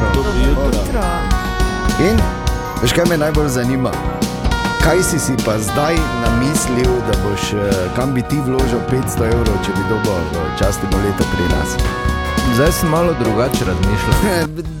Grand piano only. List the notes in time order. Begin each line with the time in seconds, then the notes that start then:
Already playing: F#3 A#3 C#4 F#4 F#5 A#5
0.14 F#3 G#3 A#3 C#4 F#4
1.59 F#3 G#3 A#3 C#4 F#4
2.18 D#3 F#3 B3 C#4 D#4
3.92 D#3 F#3 B3 C#4 F#4
4.80 D3 F3 A#3 D4 F4
6.25 D3 F3 A#3 D4 E4
6.83 D#3 F#3 A#3 D#4 F#4
8.58 D#3 F#3 A#3 D#4 F#4
9.46 F#3 G#3 A#3 C#4 F4
9.53 F#4
10.91 F#3 G#3 A#3 C#4 F#4
11.49 F#3 B3 C#4 D#4 F#4
13.24 F#3 B3 C#4 D#4 F#4
14.12 F3 A#3 D4 F4 A#4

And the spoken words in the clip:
Dobro Dobro jutro. jutro. In, veš, kaj me najbolj zanima? Kaj si si pa zdaj namislil, da boš, eh, kam bi ti vložil 500 evrov, če bi dobil v častimo leto pri nas? Zdaj sem malo drugače razmišljal.